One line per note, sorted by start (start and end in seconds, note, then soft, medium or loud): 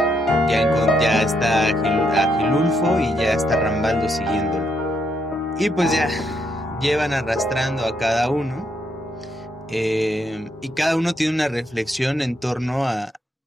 0.00 0.25 C#2 medium
0.00 0.31 F3 soft
0.00 0.31 G#3 soft
0.00 0.32 F4 soft
0.00 0.13 G#4 soft
0.00 0.28 D#5 medium
0.00 0.27 F5 medium
0.00 0.32 G5 medium
0.00 0.31 G#5 medium
0.00 0.31 A#5 medium
0.27 2.81 D#2 medium
0.27 0.58 F5 medium
0.57 0.88 C#5 medium
0.69 1.35 D#3 soft
0.88 1.84 D#5 medium
1.12 1.79 G#3 soft
1.54 2.23 D#4 medium
1.84 2.18 F5 medium
1.98 2.68 G#4 soft
2.17 2.85 G5 medium
2.42 2.86 D#4 soft
2.85 5.81 D#2 medium
2.85 3.19 F5 medium
3.18 3.54 C#5 medium
3.32 4.08 D#3 soft
3.53 3.89 D#5 medium
3.79 4.58 A#3 soft
3.89 4.26 F5 medium
4.27 5.12 D#4 soft
4.27 5.84 G5 medium
4.78 5.64 A#4 soft
5.32 5.84 D#4 soft
5.82 9.57 G#1 soft
5.82 9.57 D#2 soft
5.82 9.54 G#5 soft
7.35 11.08 G#4 soft
7.35 11.10 C5 soft
7.35 11.12 D#5 soft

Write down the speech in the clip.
ya, está Agil- Agilulfo y ya está Rambaldo siguiéndolo. Y pues ya llevan arrastrando a cada uno. eh, y cada uno tiene una reflexión en torno a,